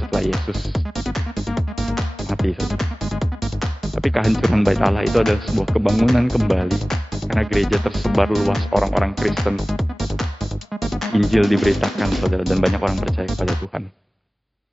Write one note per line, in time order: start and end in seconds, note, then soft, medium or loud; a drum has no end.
0.03 0.06 B3 medium
0.13 0.19 G#1 loud
0.13 0.18 A#3 loud
0.13 open hi-hat loud
0.24 0.29 G#1 medium
0.24 closed hi-hat medium
0.34 0.37 A#3 medium
0.34 kick loud
0.34 clap loud
0.34 closed hi-hat medium
0.54 0.60 G#1 medium
0.54 0.57 G#3 medium
0.54 open hi-hat loud
0.65 0.70 G#1 medium
0.65 closed hi-hat medium
0.75 kick loud
0.75 closed hi-hat medium
0.85 0.90 G#3 medium
0.95 1.01 G#1 medium
0.95 1.00 A#3 loud
0.95 open hi-hat loud
1.06 1.11 G#1 medium
1.06 1.11 B3 medium
1.06 closed hi-hat medium
1.16 kick loud
1.16 clap loud
1.16 closed hi-hat medium
1.26 1.31 A#3 medium
1.37 1.42 G#1 medium
1.37 1.39 G#3 medium
1.37 open hi-hat loud
1.47 1.53 G#1 medium
1.47 1.59 A#3 medium
1.47 closed hi-hat medium
1.57 1.60 G#3 loud
1.57 kick loud
1.57 closed hi-hat medium
1.67 1.72 G#3 medium
1.78 1.83 G#1 loud
1.78 2.00 A#3 loud
1.78 open hi-hat loud
1.88 1.94 G#1 medium
1.88 closed hi-hat medium
1.98 2.03 G#3 medium
1.98 kick loud
1.98 clap loud
1.98 closed hi-hat medium
2.19 2.24 G#1 medium
2.19 2.22 G#3 medium
2.19 open hi-hat loud
2.29 2.35 G#1 medium
2.29 closed hi-hat medium
2.39 2.44 G#3 medium
2.39 kick loud
2.39 closed hi-hat medium
2.60 2.66 G#1 medium
2.60 2.67 B3 medium
2.60 open hi-hat loud
2.70 2.76 G#1 medium
2.70 2.75 G#3 medium
2.70 closed hi-hat medium
2.80 2.83 A#3 loud
2.80 kick loud
2.80 clap loud
2.80 closed hi-hat medium
2.91 2.94 A#3 medium
3.01 3.07 G#1 medium
3.01 3.08 G#3 medium
3.01 open hi-hat loud
3.11 3.17 G#1 medium
3.11 3.18 G#3 medium
3.11 closed hi-hat medium
3.21 kick loud
3.21 closed hi-hat medium
3.32 3.35 B3 medium
3.42 3.48 G#1 loud
3.42 3.47 A#3 loud
3.42 open hi-hat loud
3.52 3.58 G#1 medium
3.52 closed hi-hat medium
3.63 3.65 A#3 medium
3.63 kick loud
3.63 clap loud
3.63 closed hi-hat medium
3.83 3.89 G#1 medium
3.83 3.86 G#3 medium
3.83 open hi-hat loud
3.93 3.99 G#1 medium
3.93 closed hi-hat medium
4.04 kick loud
4.04 closed hi-hat medium
4.14 4.19 G#3 medium
4.24 4.30 G#1 loud
4.24 4.29 A#3 loud
4.24 open hi-hat loud
4.34 4.40 G#1 medium
4.34 4.39 B3 medium
4.34 closed hi-hat medium
4.45 kick loud
4.45 clap loud
4.45 closed hi-hat medium
4.55 4.60 A#3 medium
4.65 4.71 G#1 loud
4.65 4.68 G#3 medium
4.65 open hi-hat loud
4.76 4.81 G#1 medium
4.76 4.87 A#3 medium
4.76 closed hi-hat medium
4.86 4.89 G#3 loud
4.86 kick loud
4.86 closed hi-hat medium
4.96 5.01 G#3 medium
5.06 5.12 G#1 loud
5.06 5.28 A#3 loud
5.06 open hi-hat loud
5.17 5.22 G#1 medium
5.17 clap soft
5.17 closed hi-hat medium
5.27 5.32 G#3 medium
5.27 kick loud
5.27 clap loud
5.27 closed hi-hat medium
5.48 5.53 G#1 loud
5.48 5.50 G#3 medium
5.48 open hi-hat loud
5.58 5.64 G#1 medium
5.58 closed hi-hat medium
5.68 5.73 G#3 medium
5.68 kick loud
5.68 closed hi-hat medium
5.89 5.94 G#1 medium
5.89 5.96 B3 medium
5.89 open hi-hat loud
5.99 6.05 G#1 medium
5.99 6.04 G#3 medium
5.99 closed hi-hat medium
6.09 6.12 A#3 loud
6.09 kick loud
6.09 clap loud
6.09 closed hi-hat medium
6.19 6.22 A#3 medium
6.30 6.35 G#1 medium
6.30 open hi-hat loud
6.40 6.46 G#1 medium
6.40 6.47 G#3 medium
6.40 closed hi-hat medium
6.50 kick loud
6.50 closed hi-hat medium
6.61 6.63 B3 medium
6.71 6.77 G#1 medium
6.71 6.76 A#3 loud
6.71 open hi-hat loud
6.81 6.87 G#1 medium
6.81 closed hi-hat medium
6.91 6.94 A#3 medium
6.91 kick loud
6.91 clap loud
6.91 closed hi-hat medium
7.12 7.18 G#1 loud
7.12 7.15 G#3 medium
7.12 open hi-hat loud
7.22 7.28 G#1 medium
7.22 closed hi-hat medium
7.32 kick loud
7.32 closed hi-hat medium
7.43 7.47 G#3 medium
7.53 7.59 G#1 loud
7.53 7.58 A#3 loud
7.53 open hi-hat loud
7.63 7.69 G#1 medium
7.63 7.68 B3 medium
7.63 closed hi-hat medium
7.74 7.81 G#3 medium
7.74 kick loud
7.74 clap loud
7.74 closed hi-hat medium
7.84 7.89 A#3 medium
7.94 8.00 G#1 medium
7.94 7.97 G#3 medium
7.94 open hi-hat loud
8.04 8.10 G#1 medium
8.04 8.16 A#3 medium
8.04 closed hi-hat medium
8.15 8.17 G#3 loud
8.15 kick loud
8.15 closed hi-hat medium
8.25 8.30 G#3 medium
8.35 8.41 G#1 medium
8.35 8.57 A#3 loud
8.35 open hi-hat loud
8.45 8.51 G#1 medium
8.45 closed hi-hat medium
8.56 8.60 G#3 medium
8.56 kick loud
8.56 clap loud
8.56 closed hi-hat medium
8.76 8.82 G#1 medium
8.76 8.79 G#3 medium
8.76 open hi-hat loud
8.87 8.92 G#1 medium
8.87 closed hi-hat medium
8.97 9.02 G#3 medium
8.97 kick loud
8.97 closed hi-hat medium
9.17 9.23 G#1 loud
9.17 9.24 B3 medium
9.17 open hi-hat loud
9.28 9.33 G#1 medium
9.28 9.32 G#3 medium
9.28 closed hi-hat medium
9.38 9.41 A#3 loud
9.38 kick loud
9.38 clap loud
9.38 closed hi-hat medium
9.48 9.51 A#3 medium
9.58 9.64 G#1 medium
9.58 open hi-hat loud
9.69 9.74 G#1 medium
9.69 9.76 G#3 medium
9.69 closed hi-hat medium
9.79 kick loud
9.79 closed hi-hat medium
9.89 9.92 B3 medium
10.00 10.05 G#1 loud
10.00 10.04 A#3 loud
10.00 open hi-hat loud
10.10 10.16 G#1 medium
10.10 closed hi-hat medium
10.20 10.23 A#3 medium
10.20 kick loud
10.20 clap loud
10.20 closed hi-hat medium
10.41 10.46 G#1 medium
10.41 10.44 G#3 medium
10.41 open hi-hat loud
10.51 10.57 G#1 medium
10.51 closed hi-hat medium
10.61 closed hi-hat medium
10.72 10.76 G#3 medium
10.82 10.87 G#1 medium
10.82 10.87 A#3 loud
10.82 open hi-hat loud
10.92 10.98 G#1 medium
10.92 10.97 B3 medium
10.92 closed hi-hat medium
11.02 11.09 G#3 medium
11.02 clap loud
11.02 closed hi-hat medium
11.13 11.17 A#3 medium
11.23 11.29 G#1 medium
11.23 11.26 G#3 medium
11.23 open hi-hat loud
11.33 11.39 G#1 medium
11.33 11.45 A#3 medium
11.33 closed hi-hat medium
11.43 11.46 G#3 loud
11.43 snare medium
11.43 closed hi-hat medium
11.54 11.58 G#3 medium
11.54 snare medium
11.64 11.70 D#1 medium
11.64 11.69 G#3 loud
11.64 open hi-hat loud
11.71 11.80 G#1 medium
11.71 snare medium
11.71 closed hi-hat medium
11.84 11.87 G#3 loud
11.84 snare medium
11.84 clap loud
11.84 closed hi-hat medium
11.95 11.99 G#3 medium
11.95 snare loud
12.05 12.11 G#1 loud
12.05 12.10 G3 loud
12.05 open hi-hat loud
12.12 12.21 G#1 medium
12.12 snare loud
12.12 closed hi-hat medium
12.26 12.30 G#3 medium
12.26 kick loud
12.26 closed hi-hat medium
12.46 12.52 G#1 medium
12.46 12.53 B3 medium
12.46 open hi-hat loud
12.56 12.62 G#1 medium
12.56 12.61 G#3 medium
12.56 closed hi-hat medium
12.67 12.70 A#3 loud
12.67 kick loud
12.67 clap loud
12.67 closed hi-hat medium
12.77 12.80 A#3 medium
12.87 12.93 G#1 medium
12.87 open hi-hat loud
12.97 13.03 G#1 medium
12.97 13.05 G#3 medium
12.97 closed hi-hat medium
13.08 kick loud
13.08 closed hi-hat medium
13.18 13.21 B3 medium
13.28 13.34 G#1 loud
13.28 13.33 A#3 loud
13.28 open hi-hat loud
13.39 13.44 G#1 medium
13.39 closed hi-hat medium
13.49 13.52 A#3 medium
13.49 kick loud
13.49 clap loud
13.49 closed hi-hat medium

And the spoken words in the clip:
setelah Yesus mati, saudara. Tapi kehancuran bait Allah itu adalah sebuah kebangunan kembali. Karena gereja tersebar luas orang-orang Kristen. Injil diberitakan, saudara. Dan banyak orang percaya kepada Tuhan.